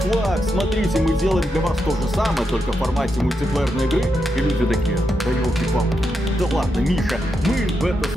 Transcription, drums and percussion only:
0.01 closed hi-hat medium
0.13 finger snap medium
0.13 closed hi-hat soft
0.25 kick loud
0.25 closed hi-hat medium
0.37 closed hi-hat soft
0.49 closed hi-hat medium
0.60 finger snap medium
0.60 kick loud
0.60 closed hi-hat soft
0.72 finger snap medium
0.72 closed hi-hat soft
0.84 closed hi-hat soft
0.96 kick loud
0.96 closed hi-hat medium
1.08 finger snap soft
1.08 closed hi-hat soft
1.19 closed hi-hat medium
1.31 kick loud
1.31 closed hi-hat soft
1.43 clap loud
1.43 closed hi-hat medium
1.55 closed hi-hat soft
1.67 kick loud
1.67 closed hi-hat medium
1.78 finger snap medium
1.78 clap medium
1.78 closed hi-hat soft
1.90 closed hi-hat medium
2.02 closed hi-hat soft
2.14 finger snap soft
2.14 kick loud
2.14 closed hi-hat medium
2.26 finger snap medium
2.26 clap medium
2.26 closed hi-hat soft
2.31 closed hi-hat soft
2.37 clap loud
2.37 closed hi-hat soft
2.41 closed hi-hat medium
2.43 closed hi-hat soft
2.45 finger snap medium
2.45 closed hi-hat medium
2.49 closed hi-hat soft
2.61 closed hi-hat soft
2.73 finger snap medium
2.73 closed hi-hat soft
2.85 kick loud
2.85 closed hi-hat medium
2.96 finger snap soft
2.96 closed hi-hat soft
3.08 closed hi-hat medium
3.14 closed hi-hat soft
3.20 kick loud
3.32 clap loud
3.32 closed hi-hat medium
3.44 closed hi-hat soft
3.47 closed hi-hat soft
3.50 closed hi-hat soft
3.53 closed hi-hat soft
3.56 kick loud
3.56 closed hi-hat medium
3.58 closed hi-hat soft
3.61 closed hi-hat soft
3.64 finger snap soft
3.64 clap medium
3.64 closed hi-hat soft
3.67 closed hi-hat soft
3.79 closed hi-hat medium
3.91 finger snap medium
3.91 closed hi-hat soft
4.03 kick loud
4.03 closed hi-hat medium
4.15 closed hi-hat soft
4.22 clap loud
4.22 closed hi-hat soft
4.26 closed hi-hat medium
4.30 closed hi-hat soft
4.38 finger snap medium
4.38 closed hi-hat soft
4.50 finger snap medium
4.50 closed hi-hat soft
4.74 kick loud
4.74 closed hi-hat medium
4.85 finger snap soft
4.85 closed hi-hat soft
4.97 closed hi-hat medium
5.09 kick loud
5.09 closed hi-hat soft
5.21 clap loud
5.21 closed hi-hat medium
5.33 closed hi-hat soft
5.44 kick loud
5.44 closed hi-hat medium
5.48 closed hi-hat soft
5.52 finger snap soft
5.52 clap medium
5.52 closed hi-hat soft
5.56 clap soft
5.56 closed hi-hat soft
5.60 clap soft
5.60 closed hi-hat soft
5.64 closed hi-hat soft
5.68 closed hi-hat medium
5.80 closed hi-hat soft
5.92 finger snap soft
5.92 kick loud
5.98 finger snap soft
6.04 finger snap medium
6.04 clap medium
6.04 closed hi-hat soft
6.10 finger snap soft
6.15 clap loud
6.15 closed hi-hat medium
6.27 finger snap medium
6.39 closed hi-hat soft
6.41 closed hi-hat soft
6.44 closed hi-hat soft
6.46 closed hi-hat soft
6.49 finger snap medium
6.49 closed hi-hat soft
6.51 closed hi-hat soft
6.63 kick loud
6.63 closed hi-hat medium
6.74 finger snap soft
6.74 closed hi-hat soft
6.86 closed hi-hat medium
6.98 kick loud
6.98 closed hi-hat soft
7.10 clap loud
7.10 closed hi-hat medium
7.22 closed hi-hat soft
7.34 kick loud
7.34 closed hi-hat soft
7.38 closed hi-hat soft
7.41 finger snap soft
7.41 clap medium
7.41 closed hi-hat soft
7.45 closed hi-hat soft
7.45 low conga medium
7.49 closed hi-hat soft
7.53 closed hi-hat medium
7.57 closed hi-hat medium
7.69 finger snap medium
7.69 closed hi-hat soft
7.81 kick loud
7.81 closed hi-hat medium
8.04 clap loud
8.04 closed hi-hat medium

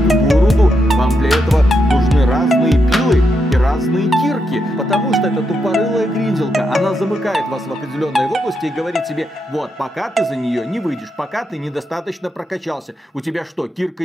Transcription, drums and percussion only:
0.10 closed hi-hat medium
0.30 kick medium
0.50 kick loud
0.50 closed hi-hat medium
0.91 closed hi-hat medium
1.11 closed hi-hat medium
1.31 clap loud
1.31 closed hi-hat medium
1.51 kick loud
1.51 closed hi-hat medium
1.71 closed hi-hat medium
2.11 kick loud
2.72 kick loud
2.93 clap loud
3.12 kick medium
3.52 kick medium

